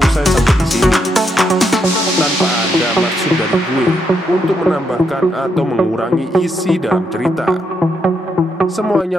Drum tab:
RD |--x---x---x---x-|----------------|----------------|----------------|
HH |xxoxxxoxxxoxxxox|----------------|----------------|----------------|
SH |x-xxx-xxx-xxx-xx|----------------|----------------|----------------|
CP |x---x---x---x---|----------------|----------------|----------------|
SD |---r------r---oo|----------------|----------------|----------------|
BD |o---o-----------|----------------|----------------|----------------|

RD |----------------|
HH |----------------|
SH |----------------|
CP |----------------|
SD |----------------|
BD |----------------|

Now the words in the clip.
usai sampai di sini. Tanpa ada maksud dari gue untuk menambahkan atau mengurangi isi dalam cerita. Semuanya